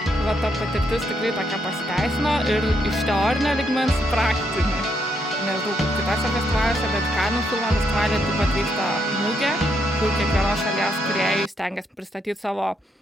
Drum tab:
HH |x-x-x-x-x-x-x-x-|x-x-x-x-x-x-x-x-|----------------|
SD |-o------o-------|--------o-------|-o------o-------|
BD |o--o-------o----|o--o-------o----|o--o-------o----|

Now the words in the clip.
Tai va ta patirtis tikrai tokia pasiteisino ir iš teorinio ligmens į praktinį. Nežinau, kaip kitose festivaliuose, bet Kanų filmo festivalė taip pat vyksta mūgė, kur kiekvienos šalies kuriejai stengiasi pristatyti savo